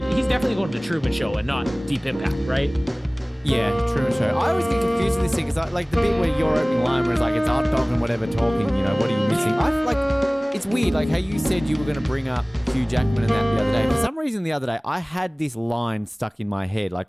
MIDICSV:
0, 0, Header, 1, 5, 480
1, 0, Start_track
1, 0, Tempo, 612245
1, 811, Time_signature, 4, 2, 24, 8
1, 11033, End_track
2, 0, Start_track
2, 0, Title_t, "Tenor saxophone"
2, 0, Program_c, 0, 66
2, 0, Note_on_c, 0, 60, 86
2, 547, Note_off_c, 0, 60, 0
2, 2745, Note_on_c, 0, 58, 94
2, 3125, Note_on_c, 0, 60, 89
2, 3137, Note_off_c, 0, 58, 0
2, 3462, Note_on_c, 0, 58, 100
2, 3474, Note_off_c, 0, 60, 0
2, 4417, Note_off_c, 0, 58, 0
2, 4671, Note_on_c, 0, 58, 91
2, 4907, Note_on_c, 0, 60, 96
2, 4918, Note_off_c, 0, 58, 0
2, 5387, Note_on_c, 0, 65, 99
2, 5398, Note_off_c, 0, 60, 0
2, 5619, Note_on_c, 0, 63, 98
2, 5631, Note_off_c, 0, 65, 0
2, 6335, Note_off_c, 0, 63, 0
2, 6582, Note_on_c, 0, 58, 87
2, 6782, Note_on_c, 0, 61, 68
2, 6794, Note_off_c, 0, 58, 0
2, 6824, Note_on_c, 0, 60, 106
2, 6836, Note_off_c, 0, 61, 0
2, 7302, Note_on_c, 0, 65, 99
2, 7313, Note_off_c, 0, 60, 0
2, 7542, Note_on_c, 0, 63, 96
2, 7554, Note_off_c, 0, 65, 0
2, 7732, Note_off_c, 0, 63, 0
2, 7739, Note_on_c, 0, 63, 69
2, 7789, Note_on_c, 0, 61, 100
2, 7800, Note_off_c, 0, 63, 0
2, 8260, Note_off_c, 0, 61, 0
2, 10420, Note_on_c, 0, 58, 106
2, 10656, Note_on_c, 0, 60, 111
2, 10668, Note_off_c, 0, 58, 0
2, 10894, Note_on_c, 0, 58, 108
2, 10905, Note_off_c, 0, 60, 0
2, 11033, Note_off_c, 0, 58, 0
2, 11033, End_track
3, 0, Start_track
3, 0, Title_t, "Tine electric piano"
3, 0, Program_c, 1, 4
3, 0, Note_on_c, 1, 56, 68
3, 0, Note_on_c, 1, 63, 62
3, 0, Note_on_c, 1, 65, 63
3, 0, Note_on_c, 1, 67, 63
3, 0, Note_on_c, 1, 72, 81
3, 307, Note_off_c, 1, 56, 0
3, 316, Note_on_c, 1, 56, 74
3, 320, Note_off_c, 1, 63, 0
3, 321, Note_on_c, 1, 60, 66
3, 323, Note_off_c, 1, 65, 0
3, 327, Note_off_c, 1, 67, 0
3, 329, Note_off_c, 1, 72, 0
3, 329, Note_on_c, 1, 62, 62
3, 335, Note_on_c, 1, 65, 61
3, 341, Note_on_c, 1, 70, 75
3, 725, Note_off_c, 1, 56, 0
3, 728, Note_off_c, 1, 60, 0
3, 732, Note_off_c, 1, 62, 0
3, 735, Note_off_c, 1, 65, 0
3, 738, Note_off_c, 1, 70, 0
3, 800, Note_on_c, 1, 55, 75
3, 806, Note_on_c, 1, 61, 84
3, 812, Note_on_c, 1, 63, 70
3, 819, Note_on_c, 1, 65, 78
3, 825, Note_on_c, 1, 70, 98
3, 1030, Note_off_c, 1, 55, 0
3, 1033, Note_off_c, 1, 61, 0
3, 1036, Note_off_c, 1, 63, 0
3, 1040, Note_off_c, 1, 65, 0
3, 1043, Note_off_c, 1, 70, 0
3, 1180, Note_on_c, 1, 55, 78
3, 1187, Note_on_c, 1, 61, 64
3, 1193, Note_on_c, 1, 63, 68
3, 1200, Note_on_c, 1, 65, 68
3, 1207, Note_on_c, 1, 70, 83
3, 1472, Note_off_c, 1, 55, 0
3, 1475, Note_off_c, 1, 61, 0
3, 1478, Note_off_c, 1, 63, 0
3, 1482, Note_off_c, 1, 65, 0
3, 1485, Note_off_c, 1, 70, 0
3, 1660, Note_on_c, 1, 55, 80
3, 1667, Note_on_c, 1, 61, 75
3, 1673, Note_on_c, 1, 63, 81
3, 1680, Note_on_c, 1, 65, 81
3, 1687, Note_on_c, 1, 70, 99
3, 2237, Note_off_c, 1, 55, 0
3, 2240, Note_off_c, 1, 61, 0
3, 2243, Note_off_c, 1, 63, 0
3, 2247, Note_off_c, 1, 65, 0
3, 2250, Note_off_c, 1, 70, 0
3, 2717, Note_on_c, 1, 56, 71
3, 2723, Note_on_c, 1, 58, 63
3, 2729, Note_on_c, 1, 61, 62
3, 2736, Note_on_c, 1, 65, 63
3, 2743, Note_on_c, 1, 70, 79
3, 2949, Note_off_c, 1, 56, 0
3, 2952, Note_off_c, 1, 58, 0
3, 2955, Note_off_c, 1, 61, 0
3, 2959, Note_off_c, 1, 65, 0
3, 2962, Note_off_c, 1, 70, 0
3, 3097, Note_on_c, 1, 56, 62
3, 3105, Note_on_c, 1, 58, 65
3, 3110, Note_on_c, 1, 49, 62
3, 3118, Note_on_c, 1, 65, 56
3, 3125, Note_on_c, 1, 68, 78
3, 3390, Note_off_c, 1, 56, 0
3, 3394, Note_off_c, 1, 58, 0
3, 3397, Note_off_c, 1, 49, 0
3, 3401, Note_off_c, 1, 65, 0
3, 3404, Note_off_c, 1, 68, 0
3, 3581, Note_on_c, 1, 56, 73
3, 3588, Note_on_c, 1, 58, 66
3, 3595, Note_on_c, 1, 60, 51
3, 3602, Note_on_c, 1, 65, 70
3, 3609, Note_on_c, 1, 70, 86
3, 3636, Note_off_c, 1, 60, 0
3, 3645, Note_on_c, 1, 61, 62
3, 4157, Note_off_c, 1, 56, 0
3, 4161, Note_off_c, 1, 58, 0
3, 4168, Note_off_c, 1, 65, 0
3, 4171, Note_off_c, 1, 70, 0
3, 4190, Note_off_c, 1, 61, 0
3, 4640, Note_on_c, 1, 53, 67
3, 4648, Note_on_c, 1, 58, 70
3, 4654, Note_on_c, 1, 60, 66
3, 4661, Note_on_c, 1, 63, 64
3, 4666, Note_on_c, 1, 70, 84
3, 4870, Note_off_c, 1, 53, 0
3, 4874, Note_off_c, 1, 58, 0
3, 4878, Note_off_c, 1, 60, 0
3, 4881, Note_off_c, 1, 63, 0
3, 4884, Note_off_c, 1, 70, 0
3, 5019, Note_on_c, 1, 53, 62
3, 5025, Note_on_c, 1, 58, 59
3, 5031, Note_on_c, 1, 60, 55
3, 5038, Note_on_c, 1, 63, 57
3, 5045, Note_on_c, 1, 68, 72
3, 5597, Note_off_c, 1, 53, 0
3, 5599, Note_off_c, 1, 58, 0
3, 5602, Note_off_c, 1, 60, 0
3, 5606, Note_off_c, 1, 63, 0
3, 5609, Note_off_c, 1, 68, 0
3, 6462, Note_on_c, 1, 53, 75
3, 6466, Note_on_c, 1, 58, 67
3, 6474, Note_on_c, 1, 60, 72
3, 6481, Note_on_c, 1, 63, 67
3, 6487, Note_on_c, 1, 70, 84
3, 6528, Note_off_c, 1, 53, 0
3, 6530, Note_off_c, 1, 58, 0
3, 6534, Note_off_c, 1, 60, 0
3, 6538, Note_off_c, 1, 63, 0
3, 6541, Note_off_c, 1, 70, 0
3, 6559, Note_on_c, 1, 53, 67
3, 6566, Note_on_c, 1, 58, 67
3, 6572, Note_on_c, 1, 60, 66
3, 6579, Note_on_c, 1, 61, 68
3, 6586, Note_on_c, 1, 67, 79
3, 6790, Note_off_c, 1, 53, 0
3, 6793, Note_off_c, 1, 58, 0
3, 6797, Note_off_c, 1, 60, 0
3, 6800, Note_off_c, 1, 61, 0
3, 6804, Note_off_c, 1, 67, 0
3, 6942, Note_on_c, 1, 53, 71
3, 6950, Note_on_c, 1, 58, 65
3, 6955, Note_on_c, 1, 60, 61
3, 6962, Note_on_c, 1, 49, 60
3, 6968, Note_on_c, 1, 67, 75
3, 7518, Note_off_c, 1, 53, 0
3, 7522, Note_off_c, 1, 58, 0
3, 7525, Note_off_c, 1, 60, 0
3, 7528, Note_off_c, 1, 49, 0
3, 7531, Note_off_c, 1, 67, 0
3, 8380, Note_on_c, 1, 53, 81
3, 8387, Note_on_c, 1, 58, 77
3, 8394, Note_on_c, 1, 60, 84
3, 8400, Note_on_c, 1, 61, 84
3, 8407, Note_on_c, 1, 67, 95
3, 8447, Note_off_c, 1, 53, 0
3, 8450, Note_off_c, 1, 58, 0
3, 8454, Note_off_c, 1, 60, 0
3, 8457, Note_off_c, 1, 61, 0
3, 8460, Note_off_c, 1, 67, 0
3, 8479, Note_on_c, 1, 51, 88
3, 8486, Note_on_c, 1, 56, 83
3, 8493, Note_on_c, 1, 58, 86
3, 8499, Note_on_c, 1, 61, 88
3, 8505, Note_on_c, 1, 68, 101
3, 8710, Note_off_c, 1, 51, 0
3, 8713, Note_off_c, 1, 56, 0
3, 8717, Note_off_c, 1, 58, 0
3, 8720, Note_off_c, 1, 61, 0
3, 8723, Note_off_c, 1, 68, 0
3, 8861, Note_on_c, 1, 51, 79
3, 8868, Note_on_c, 1, 56, 75
3, 8874, Note_on_c, 1, 58, 71
3, 8881, Note_on_c, 1, 61, 76
3, 8887, Note_on_c, 1, 63, 93
3, 9437, Note_off_c, 1, 51, 0
3, 9441, Note_off_c, 1, 56, 0
3, 9444, Note_off_c, 1, 58, 0
3, 9447, Note_off_c, 1, 61, 0
3, 9451, Note_off_c, 1, 63, 0
3, 10155, Note_on_c, 1, 51, 89
3, 10162, Note_on_c, 1, 56, 88
3, 10169, Note_on_c, 1, 58, 84
3, 10176, Note_on_c, 1, 60, 86
3, 10182, Note_on_c, 1, 67, 100
3, 10643, Note_off_c, 1, 51, 0
3, 10647, Note_off_c, 1, 56, 0
3, 10650, Note_off_c, 1, 58, 0
3, 10654, Note_off_c, 1, 60, 0
3, 10657, Note_off_c, 1, 67, 0
3, 10778, Note_on_c, 1, 51, 62
3, 10785, Note_on_c, 1, 56, 59
3, 10792, Note_on_c, 1, 58, 59
3, 10799, Note_on_c, 1, 59, 49
3, 10805, Note_on_c, 1, 67, 75
3, 10838, Note_off_c, 1, 59, 0
3, 10850, Note_on_c, 1, 60, 66
3, 11033, Note_off_c, 1, 51, 0
3, 11033, Note_off_c, 1, 56, 0
3, 11033, Note_off_c, 1, 58, 0
3, 11033, Note_off_c, 1, 60, 0
3, 11033, Note_off_c, 1, 67, 0
3, 11033, End_track
4, 0, Start_track
4, 0, Title_t, "Upright bass"
4, 0, Program_c, 2, 32
4, 0, Note_on_c, 2, 36, 80
4, 306, Note_off_c, 2, 36, 0
4, 332, Note_on_c, 2, 34, 88
4, 788, Note_off_c, 2, 34, 0
4, 813, Note_on_c, 2, 39, 97
4, 1268, Note_off_c, 2, 39, 0
4, 1294, Note_on_c, 2, 34, 90
4, 1748, Note_off_c, 2, 34, 0
4, 1769, Note_on_c, 2, 37, 75
4, 2226, Note_off_c, 2, 37, 0
4, 2254, Note_on_c, 2, 35, 89
4, 2709, Note_off_c, 2, 35, 0
4, 2733, Note_on_c, 2, 34, 96
4, 3188, Note_off_c, 2, 34, 0
4, 3214, Note_on_c, 2, 41, 96
4, 3669, Note_off_c, 2, 41, 0
4, 3692, Note_on_c, 2, 39, 76
4, 3920, Note_off_c, 2, 39, 0
4, 3936, Note_on_c, 2, 37, 86
4, 4162, Note_off_c, 2, 37, 0
4, 4176, Note_on_c, 2, 30, 85
4, 4630, Note_off_c, 2, 30, 0
4, 4652, Note_on_c, 2, 29, 88
4, 5108, Note_off_c, 2, 29, 0
4, 5132, Note_on_c, 2, 36, 79
4, 5588, Note_off_c, 2, 36, 0
4, 5612, Note_on_c, 2, 34, 79
4, 6068, Note_off_c, 2, 34, 0
4, 6095, Note_on_c, 2, 35, 91
4, 6549, Note_off_c, 2, 35, 0
4, 8491, Note_on_c, 2, 39, 107
4, 8947, Note_off_c, 2, 39, 0
4, 8973, Note_on_c, 2, 34, 95
4, 9428, Note_off_c, 2, 34, 0
4, 9450, Note_on_c, 2, 34, 86
4, 9906, Note_off_c, 2, 34, 0
4, 9932, Note_on_c, 2, 33, 89
4, 10159, Note_off_c, 2, 33, 0
4, 10171, Note_on_c, 2, 32, 112
4, 10860, Note_off_c, 2, 32, 0
4, 10892, Note_on_c, 2, 39, 105
4, 11033, Note_off_c, 2, 39, 0
4, 11033, End_track
5, 0, Start_track
5, 0, Title_t, "Drums"
5, 91, Note_on_c, 9, 51, 57
5, 94, Note_on_c, 9, 36, 70
5, 170, Note_off_c, 9, 51, 0
5, 172, Note_off_c, 9, 36, 0
5, 237, Note_on_c, 9, 36, 83
5, 237, Note_on_c, 9, 38, 33
5, 316, Note_off_c, 9, 36, 0
5, 316, Note_off_c, 9, 38, 0
5, 329, Note_on_c, 9, 44, 46
5, 329, Note_on_c, 9, 51, 70
5, 335, Note_on_c, 9, 38, 103
5, 408, Note_off_c, 9, 44, 0
5, 408, Note_off_c, 9, 51, 0
5, 413, Note_off_c, 9, 38, 0
5, 566, Note_on_c, 9, 51, 51
5, 583, Note_on_c, 9, 38, 30
5, 644, Note_off_c, 9, 51, 0
5, 662, Note_off_c, 9, 38, 0
5, 723, Note_on_c, 9, 51, 34
5, 802, Note_off_c, 9, 51, 0
5, 812, Note_on_c, 9, 36, 115
5, 815, Note_on_c, 9, 51, 61
5, 890, Note_off_c, 9, 36, 0
5, 894, Note_off_c, 9, 51, 0
5, 1049, Note_on_c, 9, 36, 80
5, 1050, Note_on_c, 9, 51, 45
5, 1128, Note_off_c, 9, 36, 0
5, 1128, Note_off_c, 9, 51, 0
5, 1300, Note_on_c, 9, 38, 94
5, 1301, Note_on_c, 9, 44, 47
5, 1301, Note_on_c, 9, 51, 70
5, 1379, Note_off_c, 9, 38, 0
5, 1379, Note_off_c, 9, 44, 0
5, 1379, Note_off_c, 9, 51, 0
5, 1530, Note_on_c, 9, 51, 52
5, 1609, Note_off_c, 9, 51, 0
5, 1768, Note_on_c, 9, 36, 91
5, 1773, Note_on_c, 9, 51, 73
5, 1847, Note_off_c, 9, 36, 0
5, 1851, Note_off_c, 9, 51, 0
5, 2009, Note_on_c, 9, 51, 59
5, 2013, Note_on_c, 9, 36, 77
5, 2088, Note_off_c, 9, 51, 0
5, 2092, Note_off_c, 9, 36, 0
5, 2157, Note_on_c, 9, 36, 86
5, 2161, Note_on_c, 9, 51, 41
5, 2235, Note_off_c, 9, 36, 0
5, 2240, Note_off_c, 9, 51, 0
5, 2250, Note_on_c, 9, 44, 46
5, 2250, Note_on_c, 9, 51, 64
5, 2255, Note_on_c, 9, 38, 103
5, 2328, Note_off_c, 9, 44, 0
5, 2328, Note_off_c, 9, 51, 0
5, 2333, Note_off_c, 9, 38, 0
5, 2391, Note_on_c, 9, 36, 82
5, 2470, Note_off_c, 9, 36, 0
5, 2487, Note_on_c, 9, 51, 51
5, 2504, Note_on_c, 9, 38, 30
5, 2565, Note_off_c, 9, 51, 0
5, 2582, Note_off_c, 9, 38, 0
5, 2731, Note_on_c, 9, 36, 94
5, 2734, Note_on_c, 9, 51, 62
5, 2810, Note_off_c, 9, 36, 0
5, 2813, Note_off_c, 9, 51, 0
5, 2970, Note_on_c, 9, 36, 85
5, 2973, Note_on_c, 9, 51, 50
5, 3048, Note_off_c, 9, 36, 0
5, 3051, Note_off_c, 9, 51, 0
5, 3113, Note_on_c, 9, 51, 33
5, 3191, Note_off_c, 9, 51, 0
5, 3222, Note_on_c, 9, 38, 98
5, 3223, Note_on_c, 9, 44, 46
5, 3223, Note_on_c, 9, 51, 57
5, 3301, Note_off_c, 9, 38, 0
5, 3301, Note_off_c, 9, 44, 0
5, 3301, Note_off_c, 9, 51, 0
5, 3454, Note_on_c, 9, 51, 50
5, 3532, Note_off_c, 9, 51, 0
5, 3607, Note_on_c, 9, 51, 40
5, 3686, Note_off_c, 9, 51, 0
5, 3691, Note_on_c, 9, 36, 89
5, 3698, Note_on_c, 9, 51, 80
5, 3770, Note_off_c, 9, 36, 0
5, 3776, Note_off_c, 9, 51, 0
5, 3935, Note_on_c, 9, 51, 54
5, 3936, Note_on_c, 9, 36, 82
5, 4013, Note_off_c, 9, 51, 0
5, 4014, Note_off_c, 9, 36, 0
5, 4079, Note_on_c, 9, 36, 91
5, 4085, Note_on_c, 9, 51, 43
5, 4157, Note_off_c, 9, 36, 0
5, 4163, Note_off_c, 9, 51, 0
5, 4174, Note_on_c, 9, 44, 47
5, 4174, Note_on_c, 9, 51, 72
5, 4179, Note_on_c, 9, 38, 90
5, 4252, Note_off_c, 9, 44, 0
5, 4252, Note_off_c, 9, 51, 0
5, 4258, Note_off_c, 9, 38, 0
5, 4314, Note_on_c, 9, 36, 80
5, 4392, Note_off_c, 9, 36, 0
5, 4408, Note_on_c, 9, 51, 51
5, 4425, Note_on_c, 9, 38, 28
5, 4486, Note_off_c, 9, 51, 0
5, 4504, Note_off_c, 9, 38, 0
5, 4562, Note_on_c, 9, 51, 36
5, 4640, Note_off_c, 9, 51, 0
5, 4652, Note_on_c, 9, 36, 111
5, 4654, Note_on_c, 9, 49, 88
5, 4731, Note_off_c, 9, 36, 0
5, 4732, Note_off_c, 9, 49, 0
5, 4891, Note_on_c, 9, 36, 84
5, 4891, Note_on_c, 9, 51, 50
5, 4969, Note_off_c, 9, 36, 0
5, 4969, Note_off_c, 9, 51, 0
5, 5141, Note_on_c, 9, 38, 96
5, 5141, Note_on_c, 9, 44, 48
5, 5141, Note_on_c, 9, 51, 73
5, 5219, Note_off_c, 9, 38, 0
5, 5220, Note_off_c, 9, 44, 0
5, 5220, Note_off_c, 9, 51, 0
5, 5373, Note_on_c, 9, 51, 53
5, 5451, Note_off_c, 9, 51, 0
5, 5526, Note_on_c, 9, 51, 44
5, 5604, Note_off_c, 9, 51, 0
5, 5611, Note_on_c, 9, 36, 95
5, 5616, Note_on_c, 9, 51, 73
5, 5689, Note_off_c, 9, 36, 0
5, 5694, Note_off_c, 9, 51, 0
5, 5852, Note_on_c, 9, 51, 58
5, 5855, Note_on_c, 9, 36, 80
5, 5931, Note_off_c, 9, 51, 0
5, 5933, Note_off_c, 9, 36, 0
5, 5998, Note_on_c, 9, 36, 96
5, 5998, Note_on_c, 9, 38, 35
5, 6002, Note_on_c, 9, 51, 48
5, 6076, Note_off_c, 9, 36, 0
5, 6076, Note_off_c, 9, 38, 0
5, 6081, Note_off_c, 9, 51, 0
5, 6090, Note_on_c, 9, 44, 51
5, 6090, Note_on_c, 9, 51, 77
5, 6096, Note_on_c, 9, 38, 108
5, 6169, Note_off_c, 9, 44, 0
5, 6169, Note_off_c, 9, 51, 0
5, 6174, Note_off_c, 9, 38, 0
5, 6232, Note_on_c, 9, 36, 77
5, 6236, Note_on_c, 9, 38, 31
5, 6310, Note_off_c, 9, 36, 0
5, 6315, Note_off_c, 9, 38, 0
5, 6326, Note_on_c, 9, 51, 55
5, 6343, Note_on_c, 9, 38, 34
5, 6404, Note_off_c, 9, 51, 0
5, 6421, Note_off_c, 9, 38, 0
5, 6571, Note_on_c, 9, 36, 121
5, 6573, Note_on_c, 9, 51, 65
5, 6650, Note_off_c, 9, 36, 0
5, 6651, Note_off_c, 9, 51, 0
5, 6810, Note_on_c, 9, 36, 85
5, 6811, Note_on_c, 9, 51, 46
5, 6888, Note_off_c, 9, 36, 0
5, 6889, Note_off_c, 9, 51, 0
5, 6950, Note_on_c, 9, 51, 38
5, 7028, Note_off_c, 9, 51, 0
5, 7058, Note_on_c, 9, 38, 102
5, 7058, Note_on_c, 9, 44, 53
5, 7058, Note_on_c, 9, 51, 71
5, 7136, Note_off_c, 9, 38, 0
5, 7137, Note_off_c, 9, 44, 0
5, 7137, Note_off_c, 9, 51, 0
5, 7289, Note_on_c, 9, 51, 51
5, 7368, Note_off_c, 9, 51, 0
5, 7442, Note_on_c, 9, 51, 45
5, 7521, Note_off_c, 9, 51, 0
5, 7529, Note_on_c, 9, 36, 96
5, 7533, Note_on_c, 9, 51, 77
5, 7608, Note_off_c, 9, 36, 0
5, 7612, Note_off_c, 9, 51, 0
5, 7773, Note_on_c, 9, 51, 60
5, 7775, Note_on_c, 9, 36, 78
5, 7852, Note_off_c, 9, 51, 0
5, 7853, Note_off_c, 9, 36, 0
5, 7917, Note_on_c, 9, 36, 95
5, 7917, Note_on_c, 9, 38, 37
5, 7922, Note_on_c, 9, 51, 51
5, 7996, Note_off_c, 9, 36, 0
5, 7996, Note_off_c, 9, 38, 0
5, 8000, Note_off_c, 9, 51, 0
5, 8011, Note_on_c, 9, 44, 48
5, 8011, Note_on_c, 9, 51, 69
5, 8016, Note_on_c, 9, 38, 105
5, 8089, Note_off_c, 9, 44, 0
5, 8089, Note_off_c, 9, 51, 0
5, 8095, Note_off_c, 9, 38, 0
5, 8159, Note_on_c, 9, 38, 29
5, 8237, Note_off_c, 9, 38, 0
5, 8245, Note_on_c, 9, 51, 51
5, 8262, Note_on_c, 9, 38, 33
5, 8323, Note_off_c, 9, 51, 0
5, 8341, Note_off_c, 9, 38, 0
5, 8398, Note_on_c, 9, 51, 41
5, 8476, Note_off_c, 9, 51, 0
5, 8490, Note_on_c, 9, 36, 110
5, 8492, Note_on_c, 9, 51, 67
5, 8569, Note_off_c, 9, 36, 0
5, 8570, Note_off_c, 9, 51, 0
5, 8729, Note_on_c, 9, 36, 88
5, 8730, Note_on_c, 9, 51, 50
5, 8807, Note_off_c, 9, 36, 0
5, 8808, Note_off_c, 9, 51, 0
5, 8871, Note_on_c, 9, 51, 37
5, 8949, Note_off_c, 9, 51, 0
5, 8978, Note_on_c, 9, 38, 97
5, 8978, Note_on_c, 9, 44, 50
5, 8978, Note_on_c, 9, 51, 77
5, 9057, Note_off_c, 9, 38, 0
5, 9057, Note_off_c, 9, 44, 0
5, 9057, Note_off_c, 9, 51, 0
5, 9211, Note_on_c, 9, 51, 53
5, 9289, Note_off_c, 9, 51, 0
5, 9363, Note_on_c, 9, 51, 45
5, 9442, Note_off_c, 9, 51, 0
5, 9448, Note_on_c, 9, 36, 94
5, 9453, Note_on_c, 9, 51, 76
5, 9527, Note_off_c, 9, 36, 0
5, 9531, Note_off_c, 9, 51, 0
5, 9690, Note_on_c, 9, 51, 60
5, 9693, Note_on_c, 9, 36, 82
5, 9769, Note_off_c, 9, 51, 0
5, 9771, Note_off_c, 9, 36, 0
5, 9837, Note_on_c, 9, 36, 84
5, 9839, Note_on_c, 9, 38, 37
5, 9843, Note_on_c, 9, 51, 49
5, 9915, Note_off_c, 9, 36, 0
5, 9917, Note_off_c, 9, 38, 0
5, 9922, Note_off_c, 9, 51, 0
5, 9930, Note_on_c, 9, 44, 49
5, 9930, Note_on_c, 9, 51, 66
5, 9936, Note_on_c, 9, 38, 102
5, 10009, Note_off_c, 9, 44, 0
5, 10009, Note_off_c, 9, 51, 0
5, 10014, Note_off_c, 9, 38, 0
5, 10166, Note_on_c, 9, 51, 58
5, 10171, Note_on_c, 9, 36, 103
5, 10244, Note_off_c, 9, 51, 0
5, 10249, Note_off_c, 9, 36, 0
5, 10319, Note_on_c, 9, 51, 36
5, 10397, Note_off_c, 9, 51, 0
5, 10414, Note_on_c, 9, 51, 66
5, 10492, Note_off_c, 9, 51, 0
5, 10650, Note_on_c, 9, 51, 47
5, 10728, Note_off_c, 9, 51, 0
5, 10791, Note_on_c, 9, 51, 35
5, 10870, Note_off_c, 9, 51, 0
5, 10900, Note_on_c, 9, 38, 101
5, 10900, Note_on_c, 9, 44, 52
5, 10900, Note_on_c, 9, 51, 74
5, 10978, Note_off_c, 9, 38, 0
5, 10978, Note_off_c, 9, 44, 0
5, 10978, Note_off_c, 9, 51, 0
5, 11033, End_track
0, 0, End_of_file